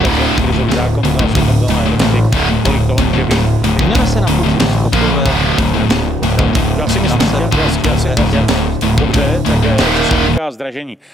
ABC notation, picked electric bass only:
X:1
M:4/4
L:1/8
Q:1/4=92
K:none
V:1 name="Picked electric bass" clef=bass
D,,, D,,, D,,, D,,, D,,, D,,, A,,, D,,, | D,,, D,,, D,,, D,,, D,,, D,,, A,,, _B,,, | D,,, D,,, D,,, D,,, D,,, D,,, A,,, D,,, | D,,, D,,, D,,, D,,, D,,, D,,, _E,,, E,,, |]